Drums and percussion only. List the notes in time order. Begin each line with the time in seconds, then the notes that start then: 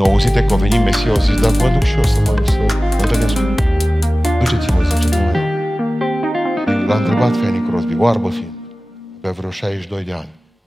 0.05 kick, closed hi-hat
0.27 closed hi-hat
0.50 closed hi-hat
0.72 closed hi-hat
0.94 clap, closed hi-hat
1.16 kick, closed hi-hat
1.38 closed hi-hat
1.44 closed hi-hat
1.49 closed hi-hat
1.55 closed hi-hat
1.60 closed hi-hat
1.82 kick, closed hi-hat
2.04 kick, closed hi-hat, open hi-hat
2.16 closed hi-hat
2.26 closed hi-hat
2.38 cross-stick
2.48 kick, closed hi-hat
2.70 clap, closed hi-hat
2.92 closed hi-hat
3.00 closed hi-hat
3.04 cross-stick, closed hi-hat
3.14 closed hi-hat
3.22 closed hi-hat
3.29 closed hi-hat
3.36 closed hi-hat
3.58 kick, closed hi-hat
3.80 closed hi-hat
4.03 closed hi-hat
4.25 closed hi-hat
4.47 clap, closed hi-hat
4.69 kick, closed hi-hat
4.91 closed hi-hat
4.97 closed hi-hat
5.03 closed hi-hat
5.08 closed hi-hat
5.13 closed hi-hat